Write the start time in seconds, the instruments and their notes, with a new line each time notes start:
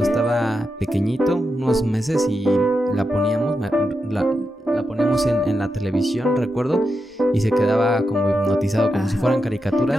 Already playing: synth stab C4 D4 E4, soft synth lead D5
0.41 synth stab C4 D4 E4
0.88 synth stab C4 D4 E4
1.19 synth stab B3 D4 G4, soft synth lead B4
1.67 synth stab B3 D4 G4, soft synth lead A4
2.14 synth stab B3 D4 G4, soft synth lead B4
2.45 synth stab B3 D4 G4, soft synth lead B4
2.93 synth stab B3 D4 G4
3.09 soft synth lead D5
3.40 synth stab B3 D4 G4
3.72 synth stab C4 D4 E4, soft synth lead D5
4.19 synth stab C4 D4 E4, soft synth lead C5
4.66 synth stab C4 D4 E4, soft synth lead D5
4.98 synth stab C4 D4 E4, soft synth lead D5
5.46 synth stab C4 D4 E4
5.93 synth stab C4 D4 E4
6.24 synth stab B3 D4 G4, soft synth lead B4
6.72 synth stab B3 D4 G4, soft synth lead A4
7.19 synth stab B3 D4 G4, soft synth lead B4
7.51 synth stab B3 D4 G4, soft synth lead B4
7.98 synth stab B3 D4 G4
8.14 soft synth lead D5
8.46 synth stab B3 D4 G4
8.77 synth stab C4 D4 E4, soft synth lead D5
9.25 synth stab C4 D4 E4, soft synth lead C5
9.72 synth stab C4 D4 E4, soft synth lead D5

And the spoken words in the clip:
es. estaba pequeñito, unos meses, y la poníamos, la, la poníamos en, en la televisión, recuerdo, y se quedaba como hipnotizado, como si fueran caricaturas.